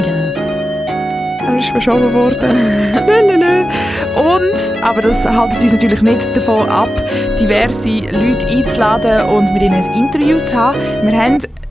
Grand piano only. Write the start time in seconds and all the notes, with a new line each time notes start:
Already playing: D#3 G#3 C#4 F4 F#4 A#4
0.36 D#3 G#3 C#4 F4 F#4 G#4
0.88 D#3 G#3 C#4 D#4 F#4 C#5
1.40 D#3 G#3 C#4 F4 F#4 A#4
1.92 C#3 G#3 D#4 E4 F#4 B4
2.45 C#3 G#3 D#4 E4 F#4 C#5
2.95 C#3 G#3 D#4 E4 F#4 B4
3.47 C#3 G#3 D#4 E4 F#4 B4
3.74 F#2 A3 C#4 E4 G#4 B4
4.52 F#2 A3 C#4 E4 G#4 C#5
5.03 F#2 A3 C#4 E4 G#4 B4
5.55 F#2 A3 C#4 E4 G#4 C#5
6.07 G#2 B3 C#4 D#4 F#4 A#4
6.59 G#2 B3 C#4 D#4 F#4 G#4
7.11 G#2 B3 C#4 D#4 F#4 B4
7.62 G#2 B3 C#4 D#4 F#4 A#4
8.15 D#3 G#3 C#4 F4 F#4 A#4
8.65 D#3 G#3 C#4 F4 F#4 C#5
9.18 D#3 G#3 C#4 D#4 F#4 C#5
9.71 D#3 G#3 C#4 F4 F#4 A#4
10.22 C#3 G#3 D#4 E4 F#4 B4
10.74 C#3 G#3 D#4 E4 F#4 B4
11.26 C#3 G#3 D#4 E4 F#4 B4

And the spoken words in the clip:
Genau. Er ist verschoben worden. Lelele. Und, aber das haltet uns natürlich nicht davon ab, diverse Leute einzuladen und mit ihnen ein Interview zu haben. Wir haben